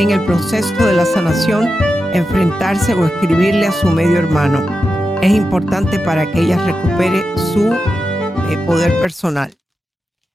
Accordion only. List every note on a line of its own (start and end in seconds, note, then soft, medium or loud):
0.00 0.12 B4 medium
0.10 0.26 A4 medium
0.26 0.59 G4 medium
0.62 0.79 B4 loud
0.77 1.14 C5 loud
1.13 1.28 D5 loud
1.29 1.58 C5 medium
1.60 1.64 F5 medium
1.64 1.81 E5 loud
1.81 2.00 D5 loud
2.00 2.32 B4 medium
2.32 2.49 A4 medium
2.49 2.82 G4 medium
2.81 3.00 B4 loud
3.01 3.33 A4 medium
3.32 3.64 E5 loud
3.68 3.83 D5 loud
3.84 3.92 D5 loud
4.03 4.35 B4 medium
4.33 4.65 A4 medium
4.69 4.83 G4 medium
4.85 5.49 G4 medium
5.86 6.04 D5 medium
6.04 6.33 B4 medium
6.37 6.53 A4 medium
6.56 6.87 G4 medium
6.87 7.05 F4 medium
7.05 7.34 A4 medium
7.36 7.68 A4 medium
7.71 7.85 C5 loud
7.85 8.22 B4 loud
8.20 8.27 A4 medium
8.35 8.72 G4 medium
8.70 8.86 B4 loud
8.86 9.05 C5 loud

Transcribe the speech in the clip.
en el proceso de la sanación, enfrentarse o escribirle a su medio hermano. Es importante para que ella recupere su eh, poder personal.